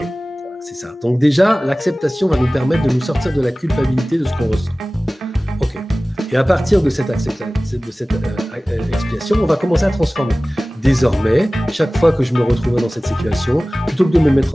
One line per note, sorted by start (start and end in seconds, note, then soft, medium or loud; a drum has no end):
0.00 1.10 F4 medium
0.00 snare soft
0.00 closed hi-hat soft
1.50 1.79 D5 loud
1.79 1.98 A#4 medium
1.98 2.25 G#4 medium
2.32 2.53 F1 loud
2.32 2.52 G4 medium
2.32 2.53 A4 medium
2.32 2.53 D#5 medium
2.32 kick loud
2.32 crash medium
2.47 muted clean electric guitar stroke soft
2.47 closed hi-hat soft
2.60 2.69 G#3 medium
2.60 muted clean electric guitar stroke soft
2.60 closed hi-hat medium
2.74 2.84 A1 medium
2.74 2.83 A3 medium
2.74 2.86 G4 soft
2.74 2.86 A4 medium
2.74 2.87 D#5 medium
2.74 closed hi-hat medium
2.87 muted clean electric guitar stroke soft
2.87 snare loud
3.01 3.11 G#3 medium
3.01 muted clean electric guitar stroke medium
3.15 3.36 G#1 medium
3.15 3.25 A3 medium
3.15 3.35 G4 medium
3.15 3.28 A4 loud
3.15 3.28 F5 loud
3.15 kick medium
3.15 open hi-hat medium
3.28 muted clean electric guitar stroke soft
3.28 closed hi-hat soft
3.42 muted clean electric guitar stroke soft
3.42 closed hi-hat medium
3.56 muted clean electric guitar stroke soft
3.70 3.90 A1 medium
3.70 3.79 A3 medium
3.70 3.89 G4 medium
3.70 3.83 A4 medium
3.70 3.82 D#5 medium
3.70 kick medium
3.70 snare soft
3.70 closed hi-hat medium
3.84 3.93 G#3 medium
3.84 muted clean electric guitar stroke soft
3.84 kick medium
3.84 closed hi-hat medium
3.98 4.07 A3 medium
3.98 muted clean electric guitar stroke soft
3.98 snare loud
4.11 muted clean electric guitar stroke soft
4.11 closed hi-hat soft
4.25 4.36 F1 medium
4.25 4.40 G4 medium
4.25 4.38 A4 medium
4.25 4.37 D#5 medium
4.25 closed hi-hat medium
4.39 4.50 E1 medium
4.39 4.48 F3 medium
4.39 muted clean electric guitar stroke soft
4.39 snare soft
4.39 closed hi-hat soft
4.53 4.73 F1 loud
4.53 4.62 F3 medium
4.53 kick loud
4.53 closed hi-hat medium
4.67 muted clean electric guitar stroke soft
4.80 4.89 G#3 medium
4.80 closed hi-hat medium
4.94 5.04 A1 medium
4.94 closed hi-hat medium
5.08 snare medium
5.21 5.30 A3 medium
5.34 5.56 G#1 loud
5.34 muted clean electric guitar stroke soft
5.34 kick loud
5.34 open hi-hat medium
5.48 5.57 G#3 medium
5.48 closed hi-hat soft
5.62 muted clean electric guitar stroke soft
5.62 kick loud
5.62 closed hi-hat loud
5.76 5.85 G#3 medium
5.76 closed hi-hat soft
5.90 6.10 A1 medium
5.90 5.99 A3 medium
5.90 kick medium
5.90 snare soft
5.90 closed hi-hat medium
6.04 closed hi-hat medium
6.18 6.27 A3 medium
6.18 snare loud
6.32 muted clean electric guitar stroke soft
6.46 6.56 F1 loud
6.46 closed hi-hat medium
6.59 6.74 E1 medium
6.59 6.68 F3 medium
6.59 closed hi-hat soft
6.73 6.93 F1 loud
6.73 kick loud
6.73 closed hi-hat loud
6.86 muted clean electric guitar stroke soft
6.86 closed hi-hat soft
7.01 7.09 G#3 medium
7.01 closed hi-hat medium
7.14 7.25 A1 medium
7.14 7.23 A3 medium
7.14 closed hi-hat medium
7.27 muted clean electric guitar stroke medium
7.27 snare loud
7.42 7.51 G#3 medium
7.42 closed hi-hat soft
7.55 7.76 G#1 loud
7.55 7.64 A3 medium
7.55 kick loud
7.55 open hi-hat medium
7.70 closed hi-hat soft
7.83 muted clean electric guitar stroke soft
7.83 closed hi-hat medium
7.97 closed hi-hat soft
8.10 8.31 A1 medium
8.10 8.19 A3 medium
8.10 kick loud
8.10 snare soft
8.10 closed hi-hat medium
8.24 8.33 G#3 medium
8.24 kick medium
8.24 closed hi-hat medium
8.37 8.46 A3 medium
8.37 snare loud
8.52 muted clean electric guitar stroke soft
8.66 8.76 F1 loud
8.66 closed hi-hat medium
8.79 8.94 A1 medium
8.79 8.88 F3 medium
8.79 snare soft
8.79 closed hi-hat soft
8.93 9.14 A#1 loud
8.93 9.02 A#3 medium
8.93 9.12 G#4 medium
8.93 9.13 C5 medium
8.93 9.13 D5 loud
8.93 kick loud
8.93 closed hi-hat loud
9.07 muted clean electric guitar stroke soft
9.07 closed hi-hat soft
9.20 9.30 G#3 medium
9.20 muted clean electric guitar stroke soft
9.20 closed hi-hat medium
9.33 9.45 D2 loud
9.33 9.45 G#4 medium
9.33 9.46 C5 medium
9.33 9.46 D5 medium
9.33 kick medium
9.33 closed hi-hat soft
9.46 muted clean electric guitar stroke soft
9.46 snare loud
9.60 9.71 A#3 medium
9.60 muted clean electric guitar stroke soft
9.60 closed hi-hat soft
9.74 9.96 C2 medium
9.74 9.94 G#4 medium
9.74 9.88 C5 medium
9.74 9.88 F5 loud
9.74 muted clean electric guitar stroke soft
9.74 kick loud
9.74 open hi-hat medium
9.88 9.98 G#3 medium
9.88 muted clean electric guitar stroke soft
9.88 closed hi-hat medium
10.02 muted clean electric guitar stroke soft
10.02 kick loud
10.02 closed hi-hat medium
10.16 10.25 G#3 medium
10.16 10.29 G#4 medium
10.16 10.30 C5 medium
10.16 10.30 D5 medium
10.30 10.51 D2 medium
10.30 10.39 A#3 medium
10.30 muted clean electric guitar stroke soft
10.30 kick loud
10.30 snare soft
10.30 closed hi-hat medium
10.44 muted clean electric guitar stroke soft
10.44 closed hi-hat medium
10.57 10.66 A#3 medium
10.57 muted clean electric guitar stroke soft
10.57 snare loud
10.71 muted clean electric guitar stroke soft
10.71 closed hi-hat soft
10.85 10.95 A#1 medium
10.85 11.00 G#4 medium
10.85 10.98 C5 medium
10.85 10.98 D5 medium
10.85 kick loud
10.85 closed hi-hat medium
10.99 11.10 E1 loud
10.99 11.08 F3 medium
10.99 muted clean electric guitar stroke soft
10.99 snare soft
10.99 closed hi-hat soft
11.12 11.33 F1 loud
11.12 11.32 G4 medium
11.12 11.32 A4 medium
11.12 11.32 D#5 medium
11.12 kick loud
11.12 closed hi-hat medium
11.26 muted clean electric guitar stroke soft
11.39 11.49 G#3 medium
11.39 muted clean electric guitar stroke soft
11.39 closed hi-hat medium
11.53 11.65 A1 medium
11.53 11.63 A3 medium
11.53 11.65 G4 soft
11.53 11.66 A4 medium
11.53 11.66 D#5 medium
11.53 closed hi-hat medium
11.67 muted clean electric guitar stroke soft
11.67 snare loud
11.81 11.90 G#3 medium
11.81 muted clean electric guitar stroke soft
11.81 closed hi-hat soft
11.94 12.16 G#1 medium
11.94 12.04 A3 medium
11.94 12.14 G4 medium
11.94 12.07 A4 loud
11.94 12.07 F5 loud
11.94 kick loud
11.94 open hi-hat medium
12.08 muted clean electric guitar stroke medium
12.08 closed hi-hat soft
12.22 muted clean electric guitar stroke soft
12.22 closed hi-hat medium
12.35 12.48 G4 medium
12.35 12.48 A4 medium
12.35 12.49 D#5 medium
12.35 closed hi-hat soft
12.49 12.70 A1 medium
12.49 12.59 A3 medium
12.49 muted clean electric guitar stroke soft
12.49 kick medium
12.49 snare soft
12.49 closed hi-hat medium
12.63 12.73 G#3 medium
12.63 muted clean electric guitar stroke medium
12.63 kick medium
12.63 closed hi-hat medium
12.77 12.87 A3 medium
12.77 muted clean electric guitar stroke soft
12.77 snare loud
12.92 muted clean electric guitar stroke medium
12.92 closed hi-hat soft
13.03 13.16 F1 loud
13.03 13.20 G4 medium
13.03 13.18 A4 medium
13.03 13.17 D#5 medium
13.03 closed hi-hat medium
13.18 13.30 E1 medium
13.18 13.28 F3 medium
13.18 muted clean electric guitar stroke medium
13.18 closed hi-hat soft
13.31 13.53 F1 loud
13.31 13.42 F3 medium
13.31 13.52 G4 medium
13.31 13.52 A4 medium
13.31 13.52 D#5 loud
13.31 kick loud
13.31 closed hi-hat medium
13.47 muted clean electric guitar stroke soft
13.59 13.69 G#3 medium
13.59 muted clean electric guitar stroke soft
13.59 closed hi-hat medium
13.73 13.85 A1 medium
13.73 13.87 G4 medium
13.73 13.87 A4 medium
13.73 13.87 D#5 medium
13.73 closed hi-hat soft
13.88 muted clean electric guitar stroke soft
13.88 snare loud
14.01 14.10 A3 medium
14.01 muted clean electric guitar stroke soft
14.01 closed hi-hat soft
14.15 14.36 F1 medium
14.15 14.35 G4 medium
14.15 14.28 A4 loud
14.15 14.28 F5 loud
14.15 muted clean electric guitar stroke soft
14.15 kick loud
14.15 open hi-hat medium
14.29 14.38 G#3 medium
14.29 muted clean electric guitar stroke medium
14.29 closed hi-hat soft
14.42 14.52 F2 loud
14.42 muted clean electric guitar stroke soft
14.42 kick medium
14.42 closed hi-hat loud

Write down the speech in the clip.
Mm. C'est ça. Donc déjà, l'acceptation va nous permettre de nous sortir de la culpabilité de ce qu'on ressent. OK. Et à partir de cette, euh, euh, expiation, on va commencer à transformer. Désormais, chaque fois que je me retrouverai dans cette situation, plutôt que de me mettre